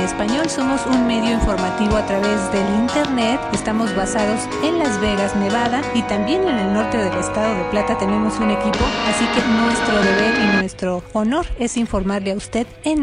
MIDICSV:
0, 0, Header, 1, 8, 480
1, 0, Start_track
1, 0, Key_signature, 5, "minor"
1, 0, Tempo, 650054
1, 686, Time_signature, 4, 2, 24, 8
1, 7843, End_track
2, 0, Start_track
2, 0, Title_t, "Lead electric guitar"
2, 0, Program_c, 0, 29
2, 6448, Note_on_c, 0, 82, 89
2, 6497, Note_off_c, 0, 82, 0
2, 6500, Note_on_c, 0, 82, 69
2, 6553, Note_off_c, 0, 82, 0
2, 6556, Note_on_c, 0, 82, 79
2, 6610, Note_off_c, 0, 82, 0
2, 6613, Note_on_c, 0, 82, 75
2, 6657, Note_off_c, 0, 82, 0
2, 6660, Note_on_c, 0, 82, 86
2, 6715, Note_off_c, 0, 82, 0
2, 6727, Note_on_c, 0, 82, 76
2, 6775, Note_off_c, 0, 82, 0
2, 6778, Note_on_c, 0, 82, 83
2, 6833, Note_off_c, 0, 82, 0
2, 6837, Note_on_c, 0, 82, 73
2, 6889, Note_off_c, 0, 82, 0
2, 6891, Note_on_c, 0, 82, 78
2, 6920, Note_on_c, 0, 78, 75
2, 6946, Note_off_c, 0, 82, 0
2, 6973, Note_off_c, 0, 78, 0
2, 6976, Note_on_c, 0, 78, 54
2, 7028, Note_off_c, 0, 78, 0
2, 7031, Note_on_c, 0, 78, 70
2, 7082, Note_off_c, 0, 78, 0
2, 7085, Note_on_c, 0, 78, 59
2, 7140, Note_off_c, 0, 78, 0
2, 7146, Note_on_c, 0, 78, 67
2, 7190, Note_off_c, 0, 78, 0
2, 7193, Note_on_c, 0, 78, 61
2, 7249, Note_off_c, 0, 78, 0
2, 7256, Note_on_c, 0, 78, 67
2, 7308, Note_off_c, 0, 78, 0
2, 7311, Note_on_c, 0, 78, 56
2, 7356, Note_off_c, 0, 78, 0
2, 7359, Note_on_c, 0, 78, 59
2, 7400, Note_off_c, 0, 78, 0
2, 7403, Note_on_c, 0, 80, 81
2, 7457, Note_off_c, 0, 80, 0
2, 7460, Note_on_c, 0, 80, 55
2, 7506, Note_off_c, 0, 80, 0
2, 7509, Note_on_c, 0, 80, 66
2, 7564, Note_off_c, 0, 80, 0
2, 7571, Note_on_c, 0, 80, 60
2, 7623, Note_off_c, 0, 80, 0
2, 7626, Note_on_c, 0, 80, 76
2, 7671, Note_off_c, 0, 80, 0
2, 7674, Note_on_c, 0, 80, 65
2, 7729, Note_off_c, 0, 80, 0
2, 7735, Note_on_c, 0, 80, 67
2, 7785, Note_off_c, 0, 80, 0
2, 7788, Note_on_c, 0, 80, 58
2, 7843, Note_off_c, 0, 80, 0
2, 7843, End_track
3, 0, Start_track
3, 0, Title_t, "Vibraphone"
3, 0, Program_c, 1, 11
3, 203, Note_on_c, 1, 73, 51
3, 679, Note_on_c, 1, 76, 61
3, 685, Note_off_c, 1, 73, 0
3, 1160, Note_on_c, 1, 75, 54
3, 1163, Note_off_c, 1, 76, 0
3, 1635, Note_on_c, 1, 73, 55
3, 1645, Note_off_c, 1, 75, 0
3, 2123, Note_off_c, 1, 73, 0
3, 2359, Note_on_c, 1, 75, 52
3, 2605, Note_off_c, 1, 75, 0
3, 2850, Note_on_c, 1, 71, 50
3, 3330, Note_on_c, 1, 68, 54
3, 3331, Note_off_c, 1, 71, 0
3, 3811, Note_off_c, 1, 68, 0
3, 4044, Note_on_c, 1, 71, 51
3, 4525, Note_on_c, 1, 75, 66
3, 4529, Note_off_c, 1, 71, 0
3, 5007, Note_on_c, 1, 73, 55
3, 5009, Note_off_c, 1, 75, 0
3, 5490, Note_off_c, 1, 73, 0
3, 5495, Note_on_c, 1, 71, 64
3, 5974, Note_off_c, 1, 71, 0
3, 6205, Note_on_c, 1, 73, 57
3, 6448, Note_off_c, 1, 73, 0
3, 6685, Note_on_c, 1, 75, 62
3, 7156, Note_on_c, 1, 70, 64
3, 7167, Note_off_c, 1, 75, 0
3, 7641, Note_off_c, 1, 70, 0
3, 7843, End_track
4, 0, Start_track
4, 0, Title_t, "Ambient pad"
4, 0, Program_c, 2, 92
4, 0, Note_on_c, 2, 54, 56
4, 0, Note_on_c, 2, 64, 55
4, 0, Note_on_c, 2, 70, 54
4, 0, Note_on_c, 2, 78, 67
4, 662, Note_off_c, 2, 78, 0
4, 689, Note_on_c, 2, 78, 66
4, 2577, Note_off_c, 2, 70, 0
4, 2578, Note_off_c, 2, 54, 0
4, 2578, Note_off_c, 2, 64, 0
4, 2593, Note_off_c, 2, 78, 0
4, 2607, Note_on_c, 2, 71, 56
4, 2610, Note_on_c, 2, 56, 62
4, 2612, Note_on_c, 2, 78, 68
4, 2613, Note_on_c, 2, 63, 59
4, 4515, Note_off_c, 2, 78, 0
4, 4524, Note_on_c, 2, 80, 71
4, 6421, Note_off_c, 2, 71, 0
4, 6422, Note_off_c, 2, 56, 0
4, 6423, Note_off_c, 2, 63, 0
4, 6428, Note_off_c, 2, 80, 0
4, 6448, Note_on_c, 2, 70, 59
4, 6452, Note_on_c, 2, 63, 68
4, 6452, Note_on_c, 2, 68, 62
4, 6454, Note_on_c, 2, 80, 71
4, 7843, Note_off_c, 2, 63, 0
4, 7843, Note_off_c, 2, 68, 0
4, 7843, Note_off_c, 2, 70, 0
4, 7843, Note_off_c, 2, 80, 0
4, 7843, End_track
5, 0, Start_track
5, 0, Title_t, "Distorted electric guitar"
5, 0, Program_c, 3, 30
5, 6453, Note_on_c, 3, 56, 55
5, 6459, Note_on_c, 3, 58, 65
5, 6502, Note_off_c, 3, 56, 0
5, 6505, Note_on_c, 3, 56, 39
5, 6511, Note_off_c, 3, 58, 0
5, 6514, Note_on_c, 3, 58, 50
5, 6562, Note_off_c, 3, 56, 0
5, 6564, Note_off_c, 3, 58, 0
5, 6567, Note_on_c, 3, 56, 44
5, 6567, Note_on_c, 3, 58, 58
5, 6620, Note_off_c, 3, 58, 0
5, 6622, Note_off_c, 3, 56, 0
5, 6623, Note_on_c, 3, 58, 48
5, 6625, Note_on_c, 3, 56, 41
5, 6675, Note_off_c, 3, 56, 0
5, 6678, Note_on_c, 3, 56, 51
5, 6679, Note_off_c, 3, 58, 0
5, 6685, Note_on_c, 3, 58, 56
5, 6728, Note_off_c, 3, 56, 0
5, 6731, Note_on_c, 3, 56, 42
5, 6738, Note_off_c, 3, 58, 0
5, 6741, Note_on_c, 3, 58, 49
5, 6787, Note_off_c, 3, 56, 0
5, 6788, Note_off_c, 3, 58, 0
5, 6791, Note_on_c, 3, 58, 59
5, 6794, Note_on_c, 3, 56, 49
5, 6833, Note_off_c, 3, 56, 0
5, 6836, Note_on_c, 3, 56, 44
5, 6845, Note_off_c, 3, 58, 0
5, 6848, Note_on_c, 3, 58, 52
5, 6892, Note_off_c, 3, 56, 0
5, 6899, Note_on_c, 3, 56, 51
5, 6904, Note_off_c, 3, 58, 0
5, 6916, Note_on_c, 3, 58, 62
5, 6956, Note_off_c, 3, 56, 0
5, 6958, Note_off_c, 3, 58, 0
5, 6960, Note_on_c, 3, 56, 47
5, 6961, Note_on_c, 3, 58, 53
5, 7012, Note_off_c, 3, 56, 0
5, 7015, Note_on_c, 3, 56, 53
5, 7017, Note_off_c, 3, 58, 0
5, 7021, Note_on_c, 3, 58, 65
5, 7068, Note_off_c, 3, 56, 0
5, 7071, Note_on_c, 3, 56, 47
5, 7077, Note_off_c, 3, 58, 0
5, 7080, Note_on_c, 3, 58, 50
5, 7123, Note_off_c, 3, 56, 0
5, 7126, Note_on_c, 3, 56, 49
5, 7127, Note_off_c, 3, 58, 0
5, 7130, Note_on_c, 3, 58, 61
5, 7182, Note_off_c, 3, 56, 0
5, 7185, Note_off_c, 3, 58, 0
5, 7186, Note_on_c, 3, 56, 46
5, 7188, Note_on_c, 3, 58, 55
5, 7237, Note_off_c, 3, 56, 0
5, 7240, Note_on_c, 3, 56, 52
5, 7241, Note_off_c, 3, 58, 0
5, 7244, Note_on_c, 3, 58, 61
5, 7296, Note_off_c, 3, 56, 0
5, 7296, Note_off_c, 3, 58, 0
5, 7298, Note_on_c, 3, 56, 45
5, 7298, Note_on_c, 3, 58, 54
5, 7346, Note_off_c, 3, 56, 0
5, 7349, Note_on_c, 3, 56, 55
5, 7355, Note_off_c, 3, 58, 0
5, 7362, Note_on_c, 3, 58, 59
5, 7405, Note_off_c, 3, 56, 0
5, 7408, Note_on_c, 3, 56, 49
5, 7414, Note_off_c, 3, 58, 0
5, 7417, Note_on_c, 3, 58, 55
5, 7463, Note_off_c, 3, 56, 0
5, 7466, Note_on_c, 3, 56, 50
5, 7467, Note_off_c, 3, 58, 0
5, 7470, Note_on_c, 3, 58, 66
5, 7517, Note_off_c, 3, 58, 0
5, 7519, Note_on_c, 3, 58, 56
5, 7521, Note_off_c, 3, 56, 0
5, 7524, Note_on_c, 3, 56, 43
5, 7571, Note_off_c, 3, 56, 0
5, 7574, Note_off_c, 3, 58, 0
5, 7574, Note_on_c, 3, 56, 53
5, 7577, Note_on_c, 3, 58, 61
5, 7631, Note_off_c, 3, 56, 0
5, 7633, Note_off_c, 3, 58, 0
5, 7641, Note_on_c, 3, 56, 42
5, 7642, Note_on_c, 3, 58, 56
5, 7683, Note_off_c, 3, 56, 0
5, 7685, Note_off_c, 3, 58, 0
5, 7686, Note_on_c, 3, 56, 55
5, 7688, Note_on_c, 3, 58, 62
5, 7738, Note_off_c, 3, 56, 0
5, 7741, Note_on_c, 3, 56, 44
5, 7744, Note_off_c, 3, 58, 0
5, 7748, Note_on_c, 3, 58, 57
5, 7797, Note_off_c, 3, 56, 0
5, 7804, Note_off_c, 3, 58, 0
5, 7806, Note_on_c, 3, 56, 48
5, 7814, Note_on_c, 3, 58, 62
5, 7843, Note_off_c, 3, 56, 0
5, 7843, Note_off_c, 3, 58, 0
5, 7843, End_track
6, 0, Start_track
6, 0, Title_t, "Clean electric guitar"
6, 0, Program_c, 4, 27
6, 0, Note_on_c, 4, 49, 44
6, 0, Note_on_c, 4, 52, 47
6, 0, Note_on_c, 4, 58, 45
6, 201, Note_off_c, 4, 52, 0
6, 210, Note_on_c, 4, 52, 47
6, 439, Note_off_c, 4, 58, 0
6, 448, Note_on_c, 4, 58, 43
6, 693, Note_on_c, 4, 42, 49
6, 921, Note_off_c, 4, 52, 0
6, 930, Note_on_c, 4, 52, 50
6, 1157, Note_off_c, 4, 58, 0
6, 1166, Note_on_c, 4, 58, 47
6, 1171, Note_off_c, 4, 49, 0
6, 1407, Note_on_c, 4, 49, 45
6, 1635, Note_off_c, 4, 58, 0
6, 1644, Note_on_c, 4, 58, 49
6, 1878, Note_off_c, 4, 49, 0
6, 1887, Note_on_c, 4, 49, 47
6, 1892, Note_off_c, 4, 42, 0
6, 2120, Note_off_c, 4, 52, 0
6, 2129, Note_on_c, 4, 52, 48
6, 2361, Note_off_c, 4, 58, 0
6, 2369, Note_on_c, 4, 58, 46
6, 2609, Note_off_c, 4, 49, 0
6, 2610, Note_off_c, 4, 52, 0
6, 2610, Note_off_c, 4, 58, 0
6, 2612, Note_on_c, 4, 44, 50
6, 2851, Note_on_c, 4, 54, 49
6, 3092, Note_on_c, 4, 59, 50
6, 3333, Note_on_c, 4, 51, 47
6, 3569, Note_off_c, 4, 59, 0
6, 3578, Note_on_c, 4, 59, 50
6, 3804, Note_off_c, 4, 51, 0
6, 3813, Note_on_c, 4, 51, 47
6, 4051, Note_off_c, 4, 54, 0
6, 4060, Note_on_c, 4, 54, 50
6, 4082, Note_off_c, 4, 44, 0
6, 4289, Note_off_c, 4, 59, 0
6, 4298, Note_on_c, 4, 59, 48
6, 4541, Note_on_c, 4, 44, 54
6, 4771, Note_off_c, 4, 54, 0
6, 4780, Note_on_c, 4, 54, 48
6, 5014, Note_off_c, 4, 51, 0
6, 5015, Note_off_c, 4, 59, 0
6, 5023, Note_on_c, 4, 59, 50
6, 5259, Note_on_c, 4, 51, 50
6, 5491, Note_off_c, 4, 59, 0
6, 5500, Note_on_c, 4, 59, 50
6, 5729, Note_off_c, 4, 51, 0
6, 5737, Note_off_c, 4, 44, 0
6, 5738, Note_on_c, 4, 51, 52
6, 5962, Note_off_c, 4, 54, 0
6, 5971, Note_on_c, 4, 54, 50
6, 6205, Note_off_c, 4, 59, 0
6, 6214, Note_on_c, 4, 59, 49
6, 6448, Note_off_c, 4, 51, 0
6, 6451, Note_off_c, 4, 54, 0
6, 6451, Note_on_c, 4, 56, 59
6, 6453, Note_off_c, 4, 59, 0
6, 6691, Note_on_c, 4, 68, 61
6, 6930, Note_on_c, 4, 63, 54
6, 7164, Note_on_c, 4, 58, 59
6, 7394, Note_off_c, 4, 63, 0
6, 7403, Note_on_c, 4, 63, 56
6, 7630, Note_off_c, 4, 68, 0
6, 7639, Note_on_c, 4, 68, 67
6, 7647, Note_off_c, 4, 56, 0
6, 7843, Note_off_c, 4, 58, 0
6, 7843, Note_off_c, 4, 63, 0
6, 7843, Note_off_c, 4, 68, 0
6, 7843, End_track
7, 0, Start_track
7, 0, Title_t, "Fingered electric bass"
7, 0, Program_c, 5, 33
7, 0, Note_on_c, 5, 30, 52
7, 658, Note_off_c, 5, 30, 0
7, 688, Note_on_c, 5, 30, 52
7, 2582, Note_off_c, 5, 30, 0
7, 2614, Note_on_c, 5, 32, 56
7, 4505, Note_off_c, 5, 32, 0
7, 6452, Note_on_c, 5, 32, 75
7, 6645, Note_off_c, 5, 32, 0
7, 6931, Note_on_c, 5, 32, 74
7, 7318, Note_off_c, 5, 32, 0
7, 7407, Note_on_c, 5, 32, 76
7, 7843, Note_off_c, 5, 32, 0
7, 7843, End_track
8, 0, Start_track
8, 0, Title_t, "Drums"
8, 210, Note_on_c, 9, 42, 58
8, 284, Note_off_c, 9, 42, 0
8, 328, Note_on_c, 9, 36, 58
8, 402, Note_off_c, 9, 36, 0
8, 449, Note_on_c, 9, 42, 42
8, 523, Note_off_c, 9, 42, 0
8, 688, Note_on_c, 9, 36, 68
8, 688, Note_on_c, 9, 42, 56
8, 762, Note_off_c, 9, 36, 0
8, 762, Note_off_c, 9, 42, 0
8, 929, Note_on_c, 9, 42, 43
8, 1003, Note_off_c, 9, 42, 0
8, 1167, Note_on_c, 9, 42, 55
8, 1241, Note_off_c, 9, 42, 0
8, 1409, Note_on_c, 9, 42, 43
8, 1483, Note_off_c, 9, 42, 0
8, 1650, Note_on_c, 9, 42, 57
8, 1724, Note_off_c, 9, 42, 0
8, 1891, Note_on_c, 9, 42, 39
8, 1965, Note_off_c, 9, 42, 0
8, 2130, Note_on_c, 9, 42, 55
8, 2204, Note_off_c, 9, 42, 0
8, 2250, Note_on_c, 9, 36, 61
8, 2324, Note_off_c, 9, 36, 0
8, 2371, Note_on_c, 9, 42, 39
8, 2445, Note_off_c, 9, 42, 0
8, 2612, Note_on_c, 9, 36, 73
8, 2613, Note_on_c, 9, 42, 55
8, 2685, Note_off_c, 9, 36, 0
8, 2687, Note_off_c, 9, 42, 0
8, 2858, Note_on_c, 9, 42, 37
8, 2931, Note_off_c, 9, 42, 0
8, 3092, Note_on_c, 9, 42, 53
8, 3166, Note_off_c, 9, 42, 0
8, 3335, Note_on_c, 9, 42, 39
8, 3409, Note_off_c, 9, 42, 0
8, 3579, Note_on_c, 9, 42, 53
8, 3652, Note_off_c, 9, 42, 0
8, 3821, Note_on_c, 9, 42, 39
8, 3895, Note_off_c, 9, 42, 0
8, 4061, Note_on_c, 9, 42, 54
8, 4135, Note_off_c, 9, 42, 0
8, 4177, Note_on_c, 9, 36, 61
8, 4251, Note_off_c, 9, 36, 0
8, 4304, Note_on_c, 9, 42, 42
8, 4378, Note_off_c, 9, 42, 0
8, 6453, Note_on_c, 9, 36, 93
8, 6454, Note_on_c, 9, 38, 41
8, 6454, Note_on_c, 9, 49, 96
8, 6526, Note_off_c, 9, 36, 0
8, 6528, Note_off_c, 9, 38, 0
8, 6528, Note_off_c, 9, 49, 0
8, 6689, Note_on_c, 9, 51, 54
8, 6762, Note_off_c, 9, 51, 0
8, 6929, Note_on_c, 9, 38, 44
8, 6929, Note_on_c, 9, 51, 75
8, 7003, Note_off_c, 9, 38, 0
8, 7003, Note_off_c, 9, 51, 0
8, 7165, Note_on_c, 9, 51, 57
8, 7239, Note_off_c, 9, 51, 0
8, 7402, Note_on_c, 9, 38, 49
8, 7402, Note_on_c, 9, 51, 84
8, 7475, Note_off_c, 9, 38, 0
8, 7475, Note_off_c, 9, 51, 0
8, 7525, Note_on_c, 9, 36, 79
8, 7599, Note_off_c, 9, 36, 0
8, 7645, Note_on_c, 9, 51, 59
8, 7719, Note_off_c, 9, 51, 0
8, 7843, End_track
0, 0, End_of_file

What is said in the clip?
español. Somos un medio informativo a través del internet. Estamos basados en Las Vegas, Nevada y también en el norte del estado de Plata tenemos un equipo, así que nuestro deber y nuestro honor es informarle a usted en